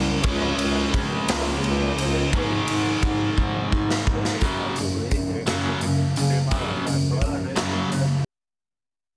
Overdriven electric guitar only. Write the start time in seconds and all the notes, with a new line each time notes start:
Already playing: F#2 C#3 F#3
0.23 C#3 G#3 C#4
2.33 G#2 D#3 G#3
4.42 F#2 C#3 F#3
4.78 F#2 C#3
5.46 F#2 C#3 F#3
5.83 F#2 C#3
6.17 F#2 C#3
6.51 F#2 C#3 F#3
6.87 F#2 C#3
7.56 F#2 C#3 F#3
7.92 F#2 C#3